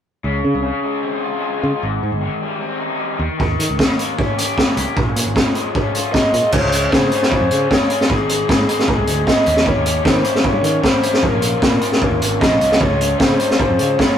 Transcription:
0.24 C#2 C#3
0.44 C#3
0.55 C2
0.63 C#3
0.83 G#3
1.03 C4
1.23 F4
1.42 G#3
1.62 C#3 F4
1.82 G#1 G#2
2.03 G#2
2.12 G1
2.21 D#3
2.41 G3
2.60 C4
2.80 D#4
3.00 G3
3.19 D#2 D#3
3.39 D#2 D#3, kick
3.59 D#3, closed hi-hat
3.69 C#2
3.78 D#3, kick, snare
3.98 A#3, closed hi-hat
4.17 C#4, kick
4.37 G4, closed hi-hat
4.58 A#3, kick, snare
4.77 C2 G4, closed hi-hat
4.96 A#1 A#2, kick
5.16 A#2, closed hi-hat
5.27 G#1
5.36 F3, kick, snare
5.55 G#3, closed hi-hat
5.75 C#4, kick
5.95 F4, closed hi-hat
6.13 G#3 D#5, kick, snare
6.34 A#2 F4, closed hi-hat
6.52 C#2 C#3 G#3 C#4 F4 G#4 C#5, kick, crash
6.63 C#2
6.72 C#4 F4 G#4, closed hi-hat
6.92 C#3 G#3 C#4 F4 G#4 C5, kick, snare
7.11 C#4 F4 G#4, closed hi-hat
7.22 snare
7.32 C5, kick
7.41 F2
7.51 C#3, closed hi-hat
7.69 G#3 C#4 F4 G#4 C#5, kick, snare
7.89 C#4 F4 G#4, closed hi-hat
8.01 snare
8.09 G#1 G#2 D#3 G#3 C4 D#4 G#4, kick
8.20 G#1
8.29 G#3 C4 D#4 G#4, closed hi-hat
8.48 G#2 D#3 G#3 C4 D#4 G#4, kick, snare
8.67 G#3 C4 D#4 G#4, closed hi-hat
8.79 snare
8.88 kick
8.98 C2
9.07 D2, closed hi-hat
9.26 G#3 C4 D#4 G#4 D#5, kick, snare
9.46 D#2 D#3 A#3 C#4 G4, closed hi-hat
9.56 snare
9.65 D#3 A#3 C#4 G4 C#5, kick
9.77 D#2
9.85 A#3 C#4 G4, closed hi-hat
10.04 D#3 A#3 C#4 G4 C5, kick, snare
10.24 A#3 C#4 G4, closed hi-hat
10.35 snare
10.44 C#5, kick
10.53 G2
10.63 D#3, closed hi-hat
10.82 D#3 A#3 C#4 G4 C5, kick, snare
11.02 A#3 C#4 G4, closed hi-hat
11.13 snare
11.21 A#1 A#2 F3 A#3 C#4 F4 A#4, kick
11.32 A#1
11.41 A#3 C#4 F4, closed hi-hat
11.61 A#2 F3 A#3 C#4 F4, kick, snare
11.81 A#3 C#4 F4, closed hi-hat
11.92 snare
12.02 kick
12.11 D#2
12.21 G#1, closed hi-hat
12.40 A#1 F3 A#3 C#4 F4 D#5, kick, snare
12.60 C2 A#3 C#4 F4, closed hi-hat
12.72 snare
12.80 C#2 C#3 G#3 C#4 F4 C#5, kick
12.90 C#2
13.00 G#3 C#4 F4, closed hi-hat
13.19 C#3 G#3 C#4 F4 C5, kick, snare
13.39 G#3 C#4 F4, closed hi-hat
13.50 snare
13.59 C5, kick
13.70 F2
13.79 C#3, closed hi-hat
13.98 C#3 G#3 C#4 F4 C#5, kick, snare

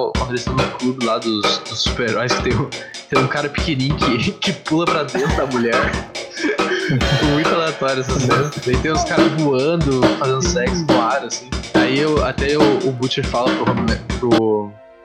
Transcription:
0.15 kick, closed hi-hat
0.36 closed hi-hat
0.47 kick
0.58 kick, cross-stick, closed hi-hat
0.79 closed hi-hat
1.00 closed hi-hat
1.22 closed hi-hat
1.43 cross-stick, closed hi-hat
1.65 closed hi-hat
1.86 kick, closed hi-hat
2.07 closed hi-hat
2.29 cross-stick, closed hi-hat
2.40 kick
2.50 kick, closed hi-hat
2.72 closed hi-hat
2.94 closed hi-hat
3.15 cross-stick, closed hi-hat
3.37 closed hi-hat
3.58 kick, closed hi-hat
3.79 closed hi-hat
3.90 kick
4.01 kick, cross-stick, closed hi-hat
4.22 closed hi-hat
4.44 closed hi-hat
4.65 closed hi-hat
4.86 cross-stick, closed hi-hat
5.08 closed hi-hat
5.29 kick, closed hi-hat
5.51 closed hi-hat
5.72 cross-stick, closed hi-hat
5.83 kick
5.93 kick, closed hi-hat
6.15 closed hi-hat
6.37 closed hi-hat
6.58 cross-stick, closed hi-hat
6.79 closed hi-hat
7.01 kick, crash
7.22 kick, closed hi-hat
7.44 cross-stick, closed hi-hat
7.66 closed hi-hat
7.88 closed hi-hat
8.09 kick, closed hi-hat
8.20 closed hi-hat
8.30 cross-stick, closed hi-hat
8.52 closed hi-hat
8.62 closed hi-hat
8.73 kick, closed hi-hat
8.94 kick, closed hi-hat
9.06 closed hi-hat
9.16 snare, closed hi-hat
9.38 closed hi-hat
9.59 closed hi-hat
9.81 kick, closed hi-hat
9.91 closed hi-hat
10.02 snare, closed hi-hat
10.24 closed hi-hat
10.45 kick, closed hi-hat
10.66 kick, closed hi-hat
10.88 snare, closed hi-hat
11.10 closed hi-hat
11.31 closed hi-hat
11.52 kick, closed hi-hat
11.63 closed hi-hat
11.74 snare, closed hi-hat
11.96 snare, closed hi-hat
12.07 closed hi-hat
12.17 kick, closed hi-hat
12.38 kick, closed hi-hat
12.49 closed hi-hat
12.59 snare, closed hi-hat
12.80 closed hi-hat
13.02 closed hi-hat
13.23 kick, closed hi-hat
13.34 closed hi-hat
13.46 snare
13.67 mid tom
13.77 floor tom
13.88 kick, closed hi-hat
14.10 kick, closed hi-hat
14.31 snare, closed hi-hat

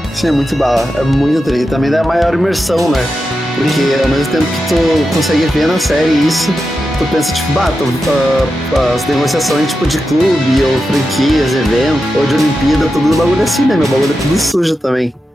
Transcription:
Already playing: C#5
0.04 A1 A2, kick, open hi-hat
0.39 E4
0.76 C#4, snare, open hi-hat
1.13 E3, kick
1.49 A3, kick
1.68 A1, kick
1.86 A2 E3
2.04 kick
2.22 F#2 A3, kick
2.57 E4, kick
2.77 snare
2.94 B1 B2 F#3 B3 D4 F#4 F#5, kick, crash
3.30 B2 F#3 B3 D4, crash
3.46 F#3 B3 D4
3.65 B2 F#3 B3 D4, snare, crash
4.03 B1 B2 F#3 B3 D4, kick, crash
4.22 muted distorted electric guitar stroke
4.40 F#2 E4 E5, crash
4.58 F#3 B3 D4
4.76 B2 F#3 B3 D4, kick, crash
4.94 F#2, muted distorted electric guitar stroke, snare
5.11 B2 F#3 B3 D4, snare, crash
5.15 D4 D5
5.48 D2 B2 F#3 B3 D4 B4, kick, crash
5.66 F#3 B3 D4
5.85 E2 E3 G#3 B3 E4, kick, crash
6.21 E3 G#3 B3 E4, crash
6.39 E3 G#3 B3 E4
6.57 E3 G#3 B3 E4, snare, crash
6.77 C#2
6.93 C#2 E3 G#3 B3 E4, kick, crash
7.12 muted distorted electric guitar stroke
7.30 E2, crash
7.47 G#3 B3 E4
7.66 E4, kick, crash
7.70 E3 G#3 B3
7.85 muted distorted electric guitar stroke, snare
8.02 E3 G#3 B3, snare, crash
8.06 E4
8.39 E2 E3 G#3 B3 E4, kick, crash
8.57 G#3 B3 E4
8.76 C2 C3 E3 G3 C4 E4 F#4 F#5, kick, crash
9.12 C3 E3 G3 C4 E4, crash
9.30 G3 C4 E4
9.48 C3 E3 G3 C4 E4, snare, crash
9.84 C2 E3 G3 C4 E4, kick, crash
10.05 muted distorted electric guitar stroke
10.20 G2 E4 E5, crash
10.39 G3 C4 E4
10.57 G3 C4 D4 E4 D5, kick, crash
10.61 C3 E3
10.75 G2, muted distorted electric guitar stroke, snare
10.92 C3 E3 G3 C4 E4, snare, crash
11.29 A#1 E3 G3 C4 E4 C5, kick, crash
11.46 G3 C4 E4
11.65 A1 A2 E3 A3 C#4 E4 C#5, kick, crash
12.00 A2 E3 A3 C#4 E4, crash
12.19 A2 A3 C#4 E4
12.36 A2 E3 A3 C#4 E4, snare, crash
12.56 F#1
12.74 F#1 E3 A3 C#4 E4, kick, crash
12.92 muted distorted electric guitar stroke
13.05 B4
13.11 A1, snare
13.27 A3 C#4 E4
13.47 A2 E3 A3 C#4 E4, mid tom
13.64 muted distorted electric guitar stroke
13.80 A2 E3 A3 C#4 E4, snare
14.02 snare
14.17 A#1 E3 A3 C#4 E4, snare
14.36 A3 C#4 E4, snare

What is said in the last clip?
Sim, é muito bala. É muito tri. E também dá maior imersão, né? Porque Sim. ao mesmo tempo que tu consegue ver na série isso, tu pensa, tipo, bah, tu, uh, as negociações, tipo, de clube, ou franquias, evento, ou de Olimpíada, tudo do bagulho assim, né? Meu bagulho é tudo sujo também.